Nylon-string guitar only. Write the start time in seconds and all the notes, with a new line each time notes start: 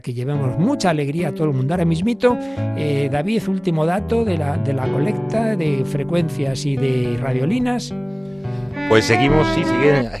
0.34 A2 C#4
0.91 muted nylon-string guitar stroke
1.19 G3
1.74 E2
2.02 muted nylon-string guitar stroke
2.30 C#4
2.57 A2 C#4
3.13 muted nylon-string guitar stroke
3.42 G3
3.99 E2
4.26 G2
4.54 A2
4.82 B2 D3 G3 B3 F#4
5.38 muted nylon-string guitar stroke
5.66 G3
6.20 B2
6.48 muted nylon-string guitar stroke
6.77 B3
7.04 B2 B3
7.60 muted nylon-string guitar stroke
7.91 G3
8.44 B2
8.71 muted nylon-string guitar stroke
8.99 B3
9.29 A2 G3
9.57 C#4
9.84 muted nylon-string guitar stroke